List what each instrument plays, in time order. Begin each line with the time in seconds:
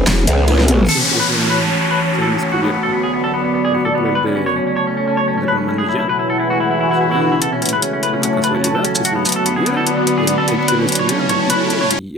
Already playing: ambient pad E3 B3 C#4 G#4 B4
0.07 wobble bass E1, snare, clap, ride, shaker
0.27 wobble bass C#2, closed hi-hat
0.48 high tom, ride
0.58 snare, high tom
0.68 closed hi-hat, mid tom
0.79 mid tom
0.88 ambient pad E3 A3 C#4 F#4 C#5, analog synth pad F#4, clean electric guitar A4, crash, downlifter
0.99 clean electric guitar C#4, analog synth pad C#5
1.09 clean electric guitar C#4, analog synth pad A5
1.20 clean electric guitar B4
1.29 clean electric guitar C#4
1.40 clean electric guitar C#4
1.50 clean electric guitar B4
1.60 clean electric guitar C#4
1.70 clean electric guitar C#4
1.81 clean electric guitar C#4
1.91 clean electric guitar B4
2.01 clean electric guitar C#4
2.11 clean electric guitar C#4
2.22 clean electric guitar A4
2.32 clean electric guitar C#4
2.42 clean electric guitar C#4
2.52 ambient pad D3 F#3 B3 B4, analog synth pad B3, clean electric guitar F#4
2.63 clean electric guitar B3
2.72 clean electric guitar B3
2.83 clean electric guitar A4
2.93 clean electric guitar B3
2.99 analog synth pad D5
3.03 clean electric guitar G#4
3.13 clean electric guitar B3
3.24 clean electric guitar A4
3.34 clean electric guitar B3
3.44 clean electric guitar B3
3.54 clean electric guitar B3
3.65 clean electric guitar G#4
3.74 clean electric guitar B3
3.85 clean electric guitar A4
3.95 clean electric guitar B3
4.05 clean electric guitar B3
4.15 ambient pad C#3 A3 E4 A4, clean electric guitar B4
4.24 clean electric guitar C#4, analog synth pad C#5
4.36 clean electric guitar C#4, analog synth pad A5
4.46 clean electric guitar C#5
4.56 clean electric guitar C#4
4.67 clean electric guitar C#4
4.76 clean electric guitar C#5
4.87 clean electric guitar C#4
4.97 clean electric guitar C#4
5.07 clean electric guitar C#4
5.17 clean electric guitar C#5
5.28 clean electric guitar C#4
5.37 clean electric guitar C#4
5.48 clean electric guitar B4
5.58 clean electric guitar C#4
5.68 clean electric guitar C#4
5.78 ambient pad B2 E3 G#3 G#4, analog synth pad E4, clean electric guitar G#4
5.86 clean electric guitar E4, analog synth pad B4
5.94 analog synth pad F#5
5.99 clean electric guitar E4
6.09 clean electric guitar B4
6.14 analog synth pad G#5
6.19 clean electric guitar E4
6.30 clean electric guitar A4
6.40 clean electric guitar E4
6.50 clean electric guitar F#4
6.60 clean electric guitar E4, swell
6.71 clean electric guitar E4
6.81 clean electric guitar E4
6.91 clean electric guitar E4
7.01 clean electric guitar E4
7.11 clean electric guitar E4
7.21 clean electric guitar E4
7.32 clean electric guitar E4
7.41 ambient pad C#3 F#3 A3 E4 A4, analog synth pad F#4, clean electric guitar A4, closed hi-hat, riser
7.52 clean electric guitar C#4
7.59 clean electric guitar C#4, analog synth pad C#5, closed hi-hat
7.66 closed hi-hat
7.69 closed hi-hat
7.73 clean electric guitar B4
7.82 clean electric guitar C#4, closed hi-hat
7.91 clean electric guitar C#4, analog synth pad A5
8.03 clean electric guitar B4, closed hi-hat
8.14 clean electric guitar C#4
8.23 clean electric guitar C#4, closed hi-hat
8.34 clean electric guitar C#4
8.44 clean electric guitar B4, closed hi-hat
8.54 clean electric guitar C#4
8.64 clean electric guitar C#4, closed hi-hat
8.75 clean electric guitar A4
8.85 clean electric guitar C#4, closed hi-hat
8.95 clean electric guitar C#4, shaker
9.05 ambient pad D3 B3 F#4 B4, analog synth pad B3, clean electric guitar F#4, closed hi-hat
9.15 clean electric guitar B3
9.25 clean electric guitar B3, closed hi-hat, shaker
9.29 closed hi-hat
9.32 clean electric guitar A4, closed hi-hat
9.46 clean electric guitar B3, closed hi-hat
9.52 analog synth pad D5
9.56 clean electric guitar G#4
9.66 clean electric guitar B3, closed hi-hat
9.77 clean electric guitar A4
9.87 clean electric guitar B3, closed hi-hat
9.97 clean electric guitar B3
10.07 clean electric guitar B3, closed hi-hat
10.18 clean electric guitar G#4
10.27 clean electric guitar B3, closed hi-hat
10.38 clean electric guitar A4
10.48 clean electric guitar B3, closed hi-hat
10.58 clean electric guitar B3
10.68 ambient pad C#3 A3 E4 A4, clean electric guitar B4, closed hi-hat
10.79 clean electric guitar C#4, analog synth pad A5
10.89 clean electric guitar C#4, closed hi-hat
10.92 analog synth pad C#5, closed hi-hat
10.95 clean electric guitar C#5, closed hi-hat
11.09 clean electric guitar C#4, closed hi-hat
11.20 clean electric guitar C#4
11.29 clean electric guitar C#5, closed hi-hat
11.40 clean electric guitar C#4
11.50 clean electric guitar B4, closed hi-hat
11.60 clean electric guitar C#4
11.70 clean electric guitar C#4, closed hi-hat
11.81 clean electric guitar C#5
11.91 clean electric guitar C#4, closed hi-hat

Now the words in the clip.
Pero no siempre se han, se han descubierto. Por ejemplo, el de, el de Ramanujan pues fue un, pues una casualidad que se descubriera, el, que descubrieran al tipo y